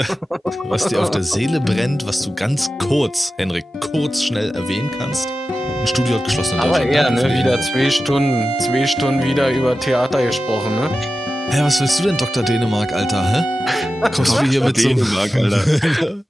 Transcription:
0.46 1.00 D2 medium
0.46 2.76 F#4 medium
1.06 1.59 D3 medium
1.43 2.57 C4 soft
1.64 2.17 A2 medium
1.64 2.80 F#3 medium
2.20 2.74 D3 medium
2.58 2.77 C4 medium
2.80 3.33 G2 medium
2.80 5.10 F4 medium
3.40 3.92 D3 medium
3.74 4.90 D4 medium
3.95 4.49 D3 medium
3.95 5.09 B3 medium
4.55 5.08 D3 medium
4.55 5.14 B4 medium
4.91 5.10 D4 medium
5.12 5.65 D2 medium
5.12 6.05 C4 medium
5.12 5.48 C5 loud
5.49 6.26 F#4 medium
5.49 6.25 C5 loud
5.69 6.23 D3 medium
6.06 6.63 C4 medium
6.27 6.81 A2 medium
6.27 7.41 F#4 medium
6.34 6.85 D5 medium
6.65 7.41 C4 medium
6.86 7.21 E2 medium
6.86 7.20 F#5 medium
7.21 7.42 F#2 medium
7.26 7.48 F#5 loud
7.43 7.96 G2 medium
7.43 8.38 D4 medium
7.47 7.86 G5 loud
7.80 8.59 F4 medium
7.84 8.09 D5 medium
7.99 8.54 D3 medium
8.07 9.22 F5 loud
8.38 8.97 D4 medium
8.59 9.13 D3 medium
8.59 9.73 F4 medium
8.97 9.74 D4 medium
9.15 9.52 F2 medium
9.21 9.76 B4 medium
9.53 9.74 E2 medium
9.74 10.28 D2 medium
9.74 10.68 C4 medium
9.74 10.09 C5 medium
10.10 10.90 F#4 medium
10.10 10.95 C5 loud
10.30 10.85 D3 medium
10.68 11.25 C4 medium
10.90 11.44 A2 medium
10.90 11.46 F#4 medium
10.90 11.54 D5 medium
11.26 11.84 C4 medium
11.48 12.02 D3 medium
11.48 12.04 F#4 medium
11.52 11.90 F#5 loud
11.85 12.05 C4 medium
11.85 12.08 D5 medium
12.05 12.60 D2 medium
12.05 12.99 C4 medium
12.05 12.42 D5 medium
12.42 13.23 F#4 medium
12.42 12.63 F#5 medium
12.64 13.18 D3 medium
12.64 13.83 F#5 loud
13.01 13.59 C4 medium
13.23 13.77 A2 medium
13.23 14.37 F#4 medium
13.60 14.37 C4 medium
13.81 14.17 E2 medium
13.81 14.37 A4 medium
14.17 14.37 F#2 medium

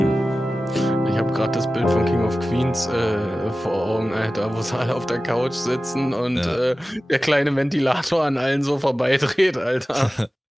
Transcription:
0.00 0.75 C3 soft
0.00 1.79 C3 medium
0.00 0.75 E3 soft
0.00 0.76 G3 medium
0.00 1.79 G3 medium
0.00 1.84 C#4 soft
0.00 1.79 E4 medium
0.00 1.84 E4 medium
0.00 1.85 G4 medium
0.00 1.85 A#4 medium
0.00 1.85 C5 medium
0.00 1.84 E5 medium
0.00 1.85 G5 medium
0.75 0.99 C3 soft
0.75 0.99 E3 soft
0.75 1.00 G3 soft
1.81 6.07 F2 medium
1.81 6.07 F3 medium
1.81 6.08 C4 medium
1.81 6.05 F4 medium
1.81 6.07 G#4 medium
1.85 6.09 C5 medium

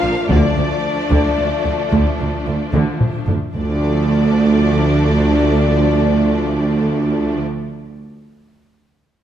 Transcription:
0.00 0.11 A#1 soft
0.00 0.13 A#1 soft
0.00 0.10 A#2 soft
0.00 0.11 D3 soft
0.00 0.25 F3 medium
0.00 0.25 A#3 medium
0.00 0.25 D4 medium
0.00 0.29 F4 medium
0.00 0.29 F5 medium
0.29 0.37 D2 medium
0.29 0.37 D2 soft
0.29 0.40 D2 medium
0.29 1.07 D3 medium
0.29 0.54 D3 soft
0.29 3.30 F3 soft
0.29 3.35 A3 soft
0.29 3.30 D4 soft
0.29 2.69 D4 medium
0.29 2.69 D5 medium
0.29 taiko medium
0.56 0.64 D2 soft
0.56 0.68 D2 soft
0.56 0.65 D2 soft
0.56 0.64 D3 soft
1.10 1.19 D2 medium
1.10 1.22 D2 medium
1.10 1.36 D3 medium
1.10 taiko medium
1.37 1.46 D2 soft
1.37 1.49 D2 soft
1.37 1.45 D3 soft
1.64 1.73 D2 soft
1.64 1.77 D2 soft
1.64 1.72 D3 soft
1.91 2.00 D2 medium
1.91 2.04 D2 medium
1.91 2.17 D3 soft
1.91 taiko medium
2.19 2.27 D2 soft
2.19 2.28 D2 soft
2.19 2.30 D2 soft
2.19 2.27 D3 soft
2.46 2.54 D2 soft
2.46 2.55 D2 soft
2.46 2.58 D2 soft
2.46 2.55 D3 soft
2.73 2.81 D2 soft
2.73 2.82 D2 medium
2.73 2.85 D2 soft
2.73 2.99 D3 medium
2.73 taiko mid medium
3.01 taiko low-mid medium
3.27 3.35 D2 soft
3.27 3.39 D2 soft
3.27 3.36 D3 soft
3.27 taiko low medium
3.53 7.38 D2 soft
3.53 7.39 D2 medium
3.53 7.39 D3 soft
3.53 7.40 F3 soft
3.53 7.39 A3 soft
3.53 7.37 D4 medium
3.53 7.39 D4 medium
3.53 7.40 D5 medium

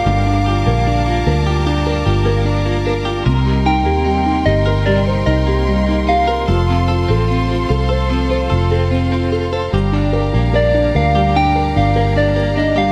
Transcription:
0.00 0.66 A#3 medium
0.00 0.24 D4 medium
0.00 0.26 D4 medium
0.00 0.47 F4 medium
0.00 0.67 A#4 medium
0.00 6.45 A#4 medium
0.00 2.26 F5 loud
0.00 3.22 F5 medium
0.00 3.22 D6 medium
0.06 0.62 G1 medium
0.06 1.65 G2 medium
0.06 3.22 D3 medium
0.06 0.46 G4 medium
0.06 3.23 A5 medium
0.26 0.85 D4 medium
0.26 0.86 D4 soft
0.46 1.05 F4 medium
0.46 1.46 G4 medium
0.66 1.22 A#1 medium
0.66 1.06 A#3 medium
0.66 1.25 A#4 soft
0.87 1.25 D4 medium
0.87 1.65 D4 medium
1.06 2.25 A#3 medium
1.06 1.44 F4 medium
1.27 2.02 D2 medium
1.27 1.85 D4 medium
1.27 1.85 A#4 medium
1.46 2.04 F4 medium
1.46 1.66 G4 medium
1.66 3.34 G2 medium
1.66 2.43 D4 medium
1.66 2.05 G4 medium
1.86 2.45 D4 medium
1.86 2.24 A#4 medium
2.06 3.22 G1 medium
2.06 2.64 F4 medium
2.06 3.05 G4 medium
2.25 2.65 A#3 medium
2.25 2.85 A#4 medium
2.45 3.23 D4 medium
2.45 2.84 D4 medium
2.65 3.85 A#3 medium
2.65 3.05 F4 soft
2.85 3.34 D4 medium
2.85 3.25 A#4 medium
3.05 3.26 F4 soft
3.05 3.26 G4 medium
3.25 3.86 C2 medium
3.25 4.85 C3 medium
3.25 6.45 C3 medium
3.25 6.46 D#4 medium
3.25 3.64 A#4 medium
3.25 6.45 G5 medium
3.25 9.69 C6 medium
3.45 4.05 G3 soft
3.45 4.04 D#4 medium
3.66 4.24 D#4 medium
3.66 4.64 A#4 medium
3.66 4.47 G5 loud
3.85 4.43 D#2 medium
3.85 4.24 A#3 soft
3.85 4.45 G4 medium
4.05 4.85 G3 soft
4.05 4.44 D#4 medium
4.26 5.46 A#3 soft
4.26 5.26 D#4 medium
4.45 5.23 G1 medium
4.45 5.05 D#4 medium
4.45 5.46 G4 medium
4.45 4.85 D#5 loud
4.66 4.85 A#4 medium
4.66 6.25 A#4 medium
4.86 6.57 C3 medium
4.86 5.67 G3 medium
4.86 5.25 A#4 medium
4.86 5.00 D5 medium
5.06 5.66 D#4 soft
5.06 6.45 C5 medium
5.26 6.45 C2 medium
5.26 5.87 D#4 medium
5.26 6.26 A#4 medium
5.26 6.04 D#5 medium
5.47 5.86 A#3 medium
5.47 6.08 G4 medium
5.67 6.47 G3 medium
5.67 6.06 D#4 medium
5.87 6.56 A#3 medium
5.87 6.47 D#4 medium
6.07 6.56 D#4 medium
6.07 6.48 G4 medium
6.07 6.85 F5 medium
6.27 6.48 A#4 medium
6.27 6.48 A#4 soft
6.48 7.05 F1 loud
6.48 8.09 F3 medium
6.48 9.69 F3 medium
6.48 6.87 A4 medium
6.48 9.71 A4 medium
6.48 9.71 C5 medium
6.48 12.91 F5 medium
6.68 7.28 C4 soft
6.68 7.28 F4 medium
6.88 7.49 F4 medium
6.88 7.88 A4 medium
7.08 7.66 A1 medium
7.08 7.47 C4 soft
7.08 7.68 A4 soft
7.28 8.09 C4 soft
7.28 7.69 F4 medium
7.49 8.70 C4 soft
7.49 8.50 F4 soft
7.69 8.48 C2 medium
7.69 8.30 F4 medium
7.69 8.70 A4 medium
7.89 8.09 A4 medium
7.89 8.29 C5 medium
8.09 10.16 F3 medium
8.09 8.89 C4 medium
8.09 8.49 A4 soft
8.30 8.91 F4 medium
8.30 9.50 C5 soft
8.50 9.69 F1 medium
8.50 9.09 F4 medium
8.50 9.52 A4 medium
8.71 9.11 C4 medium
8.71 9.30 A4 medium
8.91 9.70 C4 medium
8.91 9.32 F4 soft
9.11 9.81 C4 medium
9.11 9.71 F4 soft
9.32 9.93 F4 medium
9.32 9.72 A4 medium
9.52 9.73 A4 medium
9.52 9.72 C5 soft
9.72 10.30 G1 medium
9.72 11.34 G2 medium
9.72 11.14 G3 medium
9.72 12.91 G4 medium
9.72 10.13 G4 medium
9.72 12.91 D5 medium
9.72 12.91 A#5 medium
9.93 10.32 D4 soft
9.93 10.53 D4 medium
10.13 11.15 G4 medium
10.13 10.52 A#4 medium
10.33 10.91 A#1 medium
10.33 10.75 A#3 soft
10.33 10.73 D4 medium
10.53 10.94 D4 medium
10.53 10.93 A#4 soft
10.53 10.98 D5 medium
10.74 11.96 A#3 soft
10.74 11.34 D4 medium
10.95 11.72 D2 medium
10.95 11.54 D4 medium
10.95 11.54 A#4 soft
10.95 11.38 F5 loud
11.15 12.73 G3 medium
11.15 11.36 G4 medium
11.36 12.91 G2 medium
11.36 11.74 D4 medium
11.36 11.76 G4 medium
11.36 11.77 G5 loud
11.55 12.15 D4 medium
11.55 11.94 A#4 soft
11.76 12.91 G1 loud
11.76 12.14 D4 medium
11.76 12.75 G4 medium
11.76 12.14 F5 medium
11.96 12.36 A#3 medium
11.96 12.35 A#4 medium
12.16 12.56 D4 medium
12.16 12.54 D4 medium
12.16 12.54 D5 medium
12.36 12.91 A#3 medium
12.36 12.91 A#4 soft
12.56 12.91 D4 medium
12.56 12.79 D#5 medium
12.76 12.91 G3 medium
12.76 12.91 G4 medium
12.76 12.91 F5 loud

